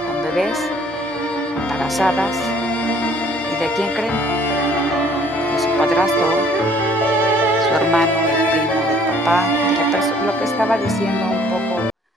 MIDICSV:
0, 0, Header, 1, 5, 480
1, 0, Start_track
1, 0, Tempo, 849858
1, 892, Time_signature, 3, 2, 24, 8
1, 1369, Tempo, 835655
1, 5209, Tempo, 872093
1, 6169, Tempo, 934579
1, 6707, End_track
2, 0, Start_track
2, 0, Title_t, "Violin"
2, 0, Program_c, 0, 40
2, 0, Note_on_c, 0, 74, 54
2, 875, Note_off_c, 0, 74, 0
2, 896, Note_on_c, 0, 77, 71
2, 2302, Note_off_c, 0, 77, 0
2, 2332, Note_on_c, 0, 77, 75
2, 2783, Note_off_c, 0, 77, 0
2, 2817, Note_on_c, 0, 76, 79
2, 3301, Note_on_c, 0, 74, 82
2, 3310, Note_off_c, 0, 76, 0
2, 3776, Note_off_c, 0, 74, 0
2, 3795, Note_on_c, 0, 73, 79
2, 4248, Note_off_c, 0, 73, 0
2, 4258, Note_on_c, 0, 76, 81
2, 4725, Note_on_c, 0, 81, 81
2, 4733, Note_off_c, 0, 76, 0
2, 4965, Note_off_c, 0, 81, 0
2, 4969, Note_on_c, 0, 79, 73
2, 5216, Note_on_c, 0, 77, 72
2, 5225, Note_off_c, 0, 79, 0
2, 5690, Note_on_c, 0, 74, 70
2, 5698, Note_off_c, 0, 77, 0
2, 6180, Note_on_c, 0, 76, 74
2, 6187, Note_off_c, 0, 74, 0
2, 6408, Note_off_c, 0, 76, 0
2, 6411, Note_on_c, 0, 76, 66
2, 6641, Note_on_c, 0, 74, 64
2, 6649, Note_off_c, 0, 76, 0
2, 6707, Note_off_c, 0, 74, 0
2, 6707, End_track
3, 0, Start_track
3, 0, Title_t, "Violin"
3, 0, Program_c, 1, 40
3, 0, Note_on_c, 1, 74, 68
3, 163, Note_on_c, 1, 72, 72
3, 171, Note_off_c, 1, 74, 0
3, 404, Note_on_c, 1, 70, 72
3, 413, Note_off_c, 1, 72, 0
3, 885, Note_off_c, 1, 70, 0
3, 888, Note_on_c, 1, 70, 80
3, 2298, Note_off_c, 1, 70, 0
3, 2323, Note_on_c, 1, 69, 72
3, 2558, Note_on_c, 1, 67, 75
3, 2566, Note_off_c, 1, 69, 0
3, 2801, Note_on_c, 1, 65, 72
3, 2810, Note_off_c, 1, 67, 0
3, 3039, Note_on_c, 1, 69, 81
3, 3047, Note_off_c, 1, 65, 0
3, 3278, Note_on_c, 1, 74, 86
3, 3287, Note_off_c, 1, 69, 0
3, 3765, Note_on_c, 1, 73, 92
3, 3774, Note_off_c, 1, 74, 0
3, 4000, Note_off_c, 1, 73, 0
3, 4004, Note_on_c, 1, 74, 85
3, 4247, Note_on_c, 1, 73, 89
3, 4255, Note_off_c, 1, 74, 0
3, 4730, Note_on_c, 1, 69, 76
3, 4739, Note_off_c, 1, 73, 0
3, 4966, Note_on_c, 1, 67, 70
3, 4975, Note_off_c, 1, 69, 0
3, 5208, Note_off_c, 1, 67, 0
3, 5220, Note_on_c, 1, 65, 71
3, 5450, Note_on_c, 1, 70, 79
3, 5459, Note_off_c, 1, 65, 0
3, 5690, Note_on_c, 1, 67, 75
3, 5698, Note_off_c, 1, 70, 0
3, 5924, Note_on_c, 1, 69, 63
3, 5932, Note_off_c, 1, 67, 0
3, 6174, Note_on_c, 1, 70, 69
3, 6182, Note_off_c, 1, 69, 0
3, 6412, Note_on_c, 1, 72, 72
3, 6419, Note_off_c, 1, 70, 0
3, 6648, Note_off_c, 1, 72, 0
3, 6651, Note_on_c, 1, 74, 77
3, 6707, Note_off_c, 1, 74, 0
3, 6707, End_track
4, 0, Start_track
4, 0, Title_t, "Grand piano"
4, 0, Program_c, 2, 0
4, 0, Control_c, 2, 64, 127
4, 0, Note_on_c, 2, 34, 63
4, 0, Note_on_c, 2, 65, 54
4, 0, Note_on_c, 2, 74, 57
4, 43, Note_off_c, 2, 65, 0
4, 43, Note_on_c, 2, 65, 55
4, 116, Note_off_c, 2, 74, 0
4, 166, Note_on_c, 2, 62, 54
4, 240, Note_off_c, 2, 65, 0
4, 286, Note_on_c, 2, 63, 50
4, 362, Note_off_c, 2, 62, 0
4, 405, Note_on_c, 2, 62, 52
4, 409, Note_off_c, 2, 63, 0
4, 528, Note_on_c, 2, 74, 52
4, 601, Note_off_c, 2, 62, 0
4, 647, Note_on_c, 2, 70, 60
4, 722, Note_off_c, 2, 74, 0
4, 764, Note_on_c, 2, 62, 51
4, 841, Note_off_c, 2, 70, 0
4, 864, Note_off_c, 2, 34, 0
4, 883, Note_on_c, 2, 38, 63
4, 888, Note_off_c, 2, 62, 0
4, 903, Control_c, 2, 64, 0
4, 982, Control_c, 2, 64, 127
4, 1006, Note_on_c, 2, 65, 55
4, 1121, Note_on_c, 2, 74, 60
4, 1200, Note_off_c, 2, 65, 0
4, 1246, Note_on_c, 2, 65, 58
4, 1317, Note_off_c, 2, 74, 0
4, 1356, Note_on_c, 2, 74, 64
4, 1438, Note_off_c, 2, 65, 0
4, 1479, Note_on_c, 2, 65, 61
4, 1554, Note_off_c, 2, 74, 0
4, 1600, Note_on_c, 2, 62, 59
4, 1674, Note_off_c, 2, 65, 0
4, 1711, Note_on_c, 2, 63, 50
4, 1793, Note_off_c, 2, 62, 0
4, 1835, Note_on_c, 2, 62, 55
4, 1837, Note_off_c, 2, 63, 0
4, 1955, Note_on_c, 2, 74, 63
4, 2030, Note_off_c, 2, 62, 0
4, 2077, Note_on_c, 2, 70, 68
4, 2151, Note_off_c, 2, 74, 0
4, 2200, Note_on_c, 2, 62, 64
4, 2272, Note_off_c, 2, 70, 0
4, 2296, Note_off_c, 2, 38, 0
4, 2322, Note_off_c, 2, 62, 0
4, 2324, Note_on_c, 2, 38, 72
4, 2334, Control_c, 2, 64, 0
4, 2423, Control_c, 2, 64, 127
4, 2441, Note_on_c, 2, 65, 68
4, 2562, Note_on_c, 2, 74, 71
4, 2633, Note_off_c, 2, 65, 0
4, 2681, Note_on_c, 2, 65, 67
4, 2753, Note_off_c, 2, 74, 0
4, 2795, Note_on_c, 2, 74, 75
4, 2873, Note_off_c, 2, 65, 0
4, 2919, Note_on_c, 2, 65, 62
4, 2990, Note_off_c, 2, 74, 0
4, 3037, Note_on_c, 2, 62, 64
4, 3113, Note_off_c, 2, 65, 0
4, 3162, Note_on_c, 2, 64, 54
4, 3234, Note_off_c, 2, 62, 0
4, 3279, Note_on_c, 2, 62, 68
4, 3284, Note_off_c, 2, 64, 0
4, 3399, Note_on_c, 2, 74, 64
4, 3476, Note_off_c, 2, 62, 0
4, 3520, Note_on_c, 2, 69, 70
4, 3596, Note_off_c, 2, 74, 0
4, 3637, Note_on_c, 2, 62, 63
4, 3716, Note_off_c, 2, 69, 0
4, 3745, Note_off_c, 2, 38, 0
4, 3760, Note_on_c, 2, 45, 75
4, 3762, Note_off_c, 2, 62, 0
4, 3779, Control_c, 2, 64, 0
4, 3878, Control_c, 2, 64, 127
4, 3878, Note_on_c, 2, 67, 67
4, 4003, Note_on_c, 2, 76, 70
4, 4073, Note_off_c, 2, 67, 0
4, 4116, Note_on_c, 2, 67, 63
4, 4195, Note_off_c, 2, 76, 0
4, 4237, Note_on_c, 2, 76, 73
4, 4311, Note_off_c, 2, 67, 0
4, 4361, Note_on_c, 2, 67, 64
4, 4432, Note_off_c, 2, 76, 0
4, 4487, Note_on_c, 2, 64, 58
4, 4555, Note_off_c, 2, 67, 0
4, 4604, Note_on_c, 2, 65, 52
4, 4679, Note_off_c, 2, 64, 0
4, 4725, Note_off_c, 2, 65, 0
4, 4726, Note_on_c, 2, 64, 59
4, 4844, Note_on_c, 2, 76, 70
4, 4919, Note_off_c, 2, 64, 0
4, 4965, Note_on_c, 2, 73, 64
4, 5038, Note_off_c, 2, 76, 0
4, 5088, Note_on_c, 2, 64, 57
4, 5159, Note_off_c, 2, 73, 0
4, 5182, Note_off_c, 2, 45, 0
4, 5207, Note_on_c, 2, 46, 66
4, 5209, Note_off_c, 2, 64, 0
4, 5219, Control_c, 2, 64, 0
4, 5315, Control_c, 2, 64, 127
4, 5322, Note_on_c, 2, 65, 67
4, 5437, Note_on_c, 2, 74, 68
4, 5511, Note_off_c, 2, 65, 0
4, 5556, Note_on_c, 2, 65, 61
4, 5628, Note_off_c, 2, 74, 0
4, 5673, Note_on_c, 2, 74, 58
4, 5749, Note_off_c, 2, 65, 0
4, 5798, Note_on_c, 2, 65, 58
4, 5869, Note_off_c, 2, 74, 0
4, 5921, Note_on_c, 2, 62, 50
4, 5994, Note_off_c, 2, 65, 0
4, 6042, Note_on_c, 2, 64, 46
4, 6119, Note_off_c, 2, 62, 0
4, 6146, Note_off_c, 2, 46, 0
4, 6165, Note_on_c, 2, 43, 63
4, 6167, Note_off_c, 2, 64, 0
4, 6177, Control_c, 2, 64, 0
4, 6281, Note_on_c, 2, 67, 54
4, 6282, Control_c, 2, 64, 127
4, 6402, Note_on_c, 2, 76, 55
4, 6474, Note_off_c, 2, 67, 0
4, 6520, Note_on_c, 2, 67, 51
4, 6597, Note_off_c, 2, 76, 0
4, 6631, Note_off_c, 2, 43, 0
4, 6640, Note_on_c, 2, 45, 65
4, 6645, Note_off_c, 2, 67, 0
4, 6658, Control_c, 2, 64, 0
4, 6707, Note_off_c, 2, 45, 0
4, 6707, End_track
5, 0, Start_track
5, 0, Title_t, "Cello"
5, 0, Program_c, 3, 42
5, 0, Note_on_c, 3, 65, 82
5, 170, Note_on_c, 3, 63, 89
5, 178, Note_off_c, 3, 65, 0
5, 412, Note_on_c, 3, 62, 82
5, 420, Note_off_c, 3, 63, 0
5, 891, Note_on_c, 3, 60, 95
5, 900, Note_off_c, 3, 62, 0
5, 1372, Note_on_c, 3, 58, 89
5, 1380, Note_off_c, 3, 60, 0
5, 1846, Note_off_c, 3, 58, 0
5, 2317, Note_on_c, 3, 62, 104
5, 3016, Note_off_c, 3, 62, 0
5, 3050, Note_on_c, 3, 65, 114
5, 3765, Note_on_c, 3, 69, 122
5, 3774, Note_off_c, 3, 65, 0
5, 4481, Note_on_c, 3, 64, 112
5, 4490, Note_off_c, 3, 69, 0
5, 4962, Note_off_c, 3, 64, 0
5, 4965, Note_on_c, 3, 64, 99
5, 5209, Note_on_c, 3, 62, 115
5, 5218, Note_off_c, 3, 64, 0
5, 5919, Note_off_c, 3, 62, 0
5, 5922, Note_on_c, 3, 60, 90
5, 6167, Note_on_c, 3, 58, 80
5, 6175, Note_off_c, 3, 60, 0
5, 6645, Note_off_c, 3, 58, 0
5, 6648, Note_on_c, 3, 58, 87
5, 6707, Note_off_c, 3, 58, 0
5, 6707, End_track
0, 0, End_of_file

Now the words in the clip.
con bebés, embarazadas. ¿Y de quién creen? Pues de su padrastro, de su hermano, del primo, del papá, de la persona, lo que estaba diciendo un poco